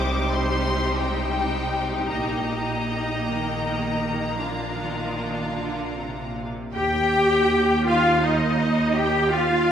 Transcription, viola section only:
Already playing: G3 D#4
2.10 A#3
4.37 D4
6.73 G4
7.86 F4
8.23 D#4
8.95 G4
9.31 F4

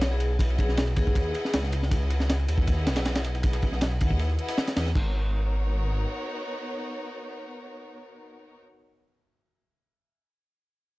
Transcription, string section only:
Already playing: E4 G#4 B4 D#5 F#5
0.40 E4 G#4 B4 D#5 F#5
0.97 E4 G#4 B4 D#5 F#5
1.92 E4 G#4 B4 D#5 F#5
2.49 E4 G#4 B4 D#5 F#5
3.44 E4 G#4 B4 D#5 F#5
4.01 E4 G#4 B4 D#5 F#5
4.39 E4 G#4 B4 D#5 F#5
4.77 E4 G#4 B4 D#5 F#5
4.96 B3 D#4 F#4 A#4 C#5

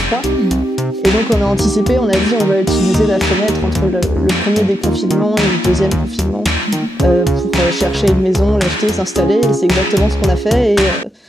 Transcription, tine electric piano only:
Already playing: C4 F4 G#4
0.24 C4 D#4 G4
1.59 A#3 D#4 G4
2.67 A#3 D#4 G4
4.83 A#3 D#4 F4
7.00 C#4 F4 G#4
9.16 C#4 F4 G#4

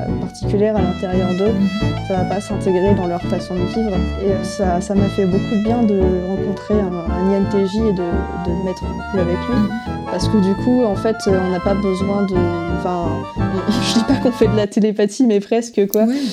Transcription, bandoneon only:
6.55 B4
6.67 D5
6.72 C#5
6.91 D5
7.08 A4 C5 F5
7.27 G5
7.44 F5
7.62 E5
7.81 D5
7.98 F4 G4 A#4
8.67 D5
8.83 E5
8.99 F5
9.16 B4 D5 G#5
9.34 A5
9.52 G#5
9.70 F#5
9.87 E5
10.06 E4 A4 C#5
10.79 D5
10.96 E5
11.13 F5
11.32 C5 E5 G5
11.49 A5
11.84 D5
12.01 E5
12.17 F5
12.35 D5 F5 A5
12.53 A#5
12.88 A#4
13.06 C5
13.23 D5
13.39 G4 C#5 E5
13.56 E4 G4 C#5
13.93 C#5 F5
14.28 E5
14.45 F4 D5

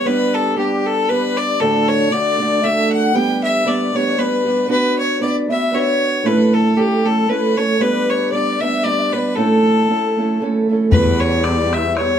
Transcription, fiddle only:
0.06 B4
0.34 A4
0.58 G4
0.86 A4
1.09 B4
1.37 D5
1.61 A4
1.88 C#5
2.12 D5
2.64 E5
2.92 F#5
3.15 G5
3.44 E5
3.68 D5
3.96 C#5
4.19 B4
4.71 B4
4.99 C#5
5.22 D5
5.51 E5
5.75 C#5
6.26 B4
6.54 A4
6.77 G4
7.06 A4
7.29 B4
7.57 C#5
7.81 B4
8.09 C#5
8.32 D5
8.60 E5
8.84 D5
9.13 B4
9.36 A4
10.92 B4
11.20 C#5
11.44 D5
11.73 E5
11.97 C#5

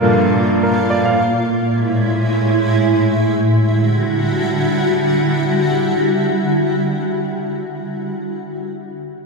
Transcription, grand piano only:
Already playing: G2 A#3 D4 F4 A4 A#4
0.63 A#4
0.90 D5
1.05 F5

